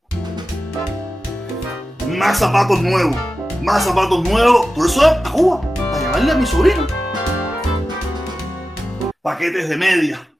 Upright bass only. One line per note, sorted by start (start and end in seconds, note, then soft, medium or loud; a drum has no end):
0.11 0.48 F2 medium
0.49 0.86 E2 medium
0.87 1.24 G2 medium
1.24 1.61 A2 medium
1.62 1.99 C3 medium
2.00 2.37 A2 medium
2.38 2.74 B2 medium
2.75 3.12 B1 medium
3.13 3.49 D2 medium
3.51 3.87 C2 medium
3.89 4.25 A#1 medium
4.25 4.40 A1 medium
4.38 4.50 F1 soft
4.51 4.62 D1 medium
4.63 5.00 G1 medium
5.01 5.37 A#1 medium
5.38 5.75 C2 medium
5.76 6.12 G1 medium
6.14 6.50 A1 medium
6.52 6.88 C2 medium
6.89 7.25 G2 medium
7.26 7.49 F2 medium
7.52 muted upright bass stroke soft
7.64 7.87 E2 medium
7.89 muted upright bass stroke soft
8.02 8.38 D2 medium
8.39 8.75 D#2 medium
8.76 9.11 G#1 medium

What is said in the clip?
Más zapatos nuevos. Más zapatos nuevos. Todo eso es para Cuba, para llevarle a mi sobrino. Paquetes de media.